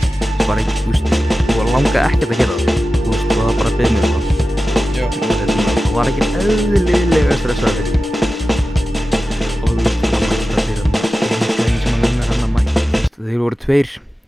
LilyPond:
<<
  \new Staff \with { instrumentName = "Synth texture" } { \time 4/4 \key g \minor \tempo 4 = 165 a''1~ | a''1~ | a''1~ | a''1~ |
a''1~ | a''1~ | a''1~ | a''1 |
r1 | }
  \new Staff \with { instrumentName = "Ambient pad" } { \time 4/4 \key g \minor << { <d' g' bes'>1~ | <d' g' bes'>1~ | <d' g' bes'>1~ | <d' g' bes'>1~ |
<d' g' bes'>1~ | <d' g' bes'>1~ | <d' g' bes'>1~ | <d' g' bes'>1 |
r1 | } \\ { f'1~ | f'1~ | f'1~ | f'1 |
ees'1~ | ees'1~ | ees'1~ | ees'1 |
r1 | } >> }
  \new Staff \with { instrumentName = "Sub bass" } { \clef bass \time 4/4 \key g \minor g,,2~ g,,8 d,4 f,,8 | g,,2 r8 c,16 r16 d,8 g,,8 | g,,2~ g,,8 d,4 f,,8 | g,,2 r8 g,,16 d,,8. c,16 r16 |
ees,,2~ ees,,8 bes,,4 bes,,8 | ees,,2 r8 g,,16 r16 bes,,8 ees,,8 | ees,,2~ ees,,8 bes,,4 bes,,8 | ees,,2 r2 |
g,,2~ g,,8 d,4 f,,8 | }
  \new DrumStaff \with { instrumentName = "Drums" } \drummode { \time 4/4 <hh bd>16 hh16 <hh sn>8 <hh sn>16 hh16 <hh sn>16 sn16 hh8 <hh bd>16 sn16 <hh sn>8 <hh sn>16 bd16 | <hh sn>16 hh16 <hh sn>16 sn16 <hh sn>16 hh16 hh16 bd16 hh16 sn16 <hh sn>16 sn16 hh16 sn16 <hh bd>8 | <hh bd>16 hh16 <hh sn>8 <hh sn>16 hh16 <hh sn>16 sn16 hh8 <hh sn>16 sn16 <hh sn>8 hho16 bd16 | <hh bd>16 hh16 <hh sn>16 sn16 <hh sn>16 hh16 hh8 hh16 sn16 <hh sn>8 <hh sn>16 <hh sn>16 <hh sn>16 <hh sn>16 |
<hh bd>16 hh16 <hh sn>8 <hh sn>16 hh16 <hh sn>16 sn16 hh8 <hh bd>16 sn16 <hh sn>8 <hh sn>16 bd16 | <hh sn>16 hh16 <hh sn>16 sn16 <hh sn>16 hh16 hh16 bd16 hh16 sn16 <hh sn>16 sn16 hh16 sn16 <hh bd>8 | <hh bd>16 hh16 <hh sn>8 <hh sn>16 hh16 <hh sn>16 sn16 hh8 <hh bd>16 sn16 <hh sn>8 <hh sn>16 <hh sn>16 | <hh sn>16 <hh sn>16 <hh sn>16 sn16 <hh sn>16 hh16 hh16 bd16 <hh sn>16 <hh sn>16 <hh sn>16 <hh sn>16 <hh sn>16 <hh sn>16 <hh sn>16 <hh sn>16 |
<cymc hh bd>16 hh16 <hh sn>8 <hh sn>16 hh16 <hh sn>16 sn16 hh8 <hh bd>16 sn16 <hh sn>8 <hh sn>16 bd16 | }
>>